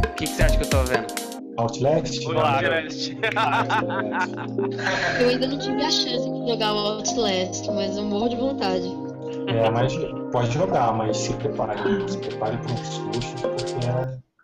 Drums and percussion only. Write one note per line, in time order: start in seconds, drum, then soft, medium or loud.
0.03 cross-stick loud
0.18 finger snap soft
0.26 open hi-hat loud
0.41 open hi-hat medium
0.49 closed hi-hat medium
0.64 open hi-hat medium
0.71 finger snap medium
0.71 kick loud
0.71 open hi-hat loud
0.86 closed hi-hat medium
0.94 cross-stick loud
1.09 closed hi-hat medium
1.17 finger snap soft
1.17 open hi-hat loud
1.32 closed hi-hat soft
1.40 shekere medium
1.55 shekere soft
1.77 shekere medium
1.85 shekere medium
2.00 shekere soft
2.23 closed hi-hat medium
2.23 shekere medium
2.30 closed hi-hat medium
2.30 shekere medium
2.45 shekere soft
2.68 closed hi-hat medium
2.68 shekere medium
2.77 shekere medium
2.91 closed hi-hat soft
2.91 shekere soft
3.14 shekere medium
3.21 closed hi-hat medium
3.21 shekere medium
3.36 shekere soft
3.60 shekere medium
3.67 shekere medium
3.81 shekere soft
4.04 closed hi-hat medium
4.04 shekere medium
4.12 closed hi-hat medium
4.12 shekere medium
4.28 shekere soft
4.49 closed hi-hat medium
4.49 shekere medium
4.58 shekere medium
4.72 closed hi-hat soft
4.72 shekere soft
4.81 closed hi-hat soft
4.95 closed hi-hat soft
4.95 shekere medium
5.04 closed hi-hat medium
5.04 shekere medium
5.18 shekere soft
5.41 shekere medium
5.49 shekere medium
5.63 shekere soft
5.86 closed hi-hat medium
5.86 shekere medium
5.94 closed hi-hat medium
5.94 shekere medium
6.09 shekere soft
6.32 closed hi-hat medium
6.32 shekere medium
6.40 shekere medium
6.55 closed hi-hat soft
6.55 shekere soft
6.78 shekere medium
6.85 closed hi-hat medium
6.85 shekere medium
7.00 shekere soft
7.23 shekere medium
7.31 shekere medium
7.45 shekere soft
7.68 closed hi-hat medium
7.68 shekere medium
7.76 closed hi-hat medium
7.76 shekere medium
7.91 shekere soft
8.14 closed hi-hat medium
8.14 shekere medium
8.21 shekere medium
8.36 closed hi-hat soft
8.36 shekere soft
8.44 closed hi-hat soft
8.59 closed hi-hat soft
8.59 shekere medium
8.67 closed hi-hat medium
8.67 shekere medium
8.81 shekere soft
9.04 shekere medium
9.13 shekere medium
9.27 shekere soft
9.50 closed hi-hat medium
9.50 shekere medium
9.58 closed hi-hat medium
9.58 shekere medium
9.73 shekere soft
9.95 closed hi-hat medium
9.95 shekere medium
10.03 shekere medium
10.18 closed hi-hat soft
10.18 shekere soft
10.41 shekere medium
10.49 closed hi-hat medium
10.49 shekere medium
10.63 shekere soft
10.87 shekere medium
10.94 shekere medium
11.09 shekere soft
11.32 closed hi-hat medium
11.32 shekere medium
11.40 closed hi-hat medium
11.40 shekere medium
11.55 shekere soft
11.77 closed hi-hat medium
11.77 shekere medium
11.85 shekere medium
12.00 closed hi-hat soft
12.00 shekere soft
12.08 closed hi-hat soft
12.23 closed hi-hat soft
12.23 shekere medium
12.30 closed hi-hat medium
12.30 shekere medium
12.46 shekere soft
12.68 shekere medium
12.76 shekere medium
12.91 shekere soft
13.13 closed hi-hat medium
13.13 shekere medium
13.21 closed hi-hat medium
13.21 shekere medium
13.37 shekere soft
13.58 closed hi-hat medium
13.58 shekere medium
13.67 shekere medium
13.82 closed hi-hat medium
13.82 shekere soft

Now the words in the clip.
O que, que você acha que eu tô vendo? Outlast? Outlast. Outlast. Eu ainda não tive a chance de jogar o Outlast, mas eu morro de vontade. É, mas pode jogar, mas se prepare, se prepare para uns sustos, porque é-